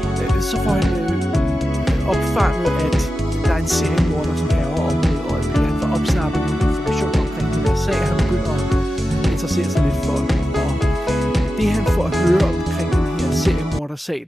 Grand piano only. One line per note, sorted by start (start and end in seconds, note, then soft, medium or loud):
0.00 0.26 E4 medium
0.00 0.31 G#4 loud
0.28 1.31 C#4 medium
0.28 1.30 F#4 medium
1.33 2.10 C#4 medium
1.33 2.13 E4 loud
2.12 2.39 E4 medium
2.12 2.37 G#4 loud
2.39 2.65 E4 medium
2.39 2.66 G#4 loud
2.65 3.16 G#4 medium
2.65 3.15 B4 loud
3.44 3.52 E4 medium
3.44 3.50 G#4 loud
3.70 4.47 D4 medium
3.70 4.52 F#4 loud
4.49 5.52 B3 medium
4.49 5.58 E4 medium
5.54 6.31 A3 medium
5.54 6.34 D4 loud
6.33 6.60 D4 medium
6.33 6.58 F#4 loud
6.60 6.86 D4 medium
6.60 6.87 F#4 loud
6.86 7.37 F#4 medium
6.86 7.36 A4 loud
7.65 7.91 F#4 medium
7.65 7.93 A4 loud
7.91 8.68 E4 medium
7.91 8.73 G#4 loud
8.70 9.73 C#4 medium
8.70 9.72 F#4 medium
9.75 10.52 C#4 medium
9.75 10.55 E4 loud
10.54 10.63 E4 medium
10.54 10.60 G#4 loud
10.81 11.07 E4 medium
10.81 11.06 G#4 loud
11.07 11.58 G#4 medium
11.07 11.57 B4 loud
11.86 11.94 G#4 medium
11.86 11.92 B4 loud
12.12 12.89 E4 medium
12.12 12.88 G#4 loud
12.91 13.79 D4 medium
12.91 13.79 F#4 loud